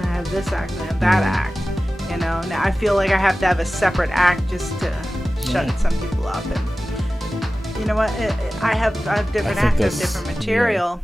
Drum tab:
RD |x-x-x-x-x-x-x-x-|x-x-x-x-x-x-x-x-|x-x-x-x-x-x-x-x-|x-x-x-x-x-x-x-x-|
HH |xxoxxxoxxxooxxox|xxoxxxoxxxoxxxox|xxoxxxoxxxooxxox|xxoxxxoxxxoxxxox|
CP |----x-------x---|----x-------x---|----x-------x---|----x-------x---|
BD |o---o---o---o---|o---o---o---o---|o---o---o---o---|o---o---o---o---|

RD |x-x-x-x-x-x-x-x-|x-x-x-x-x-x-x-x-|
HH |xxoxxxoxxxooxxox|xxoxxxoxxxoxxxox|
CP |----x-------x---|----x-------x---|
BD |o---o---o---o---|o---o---o---o---|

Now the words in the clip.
I have this act, and I have that Mhm. act. You know, now I feel like I have to have a separate act just to shut Yeah. some people up. And you know what? It, it- I have I have different I acts, I have different yeah, material.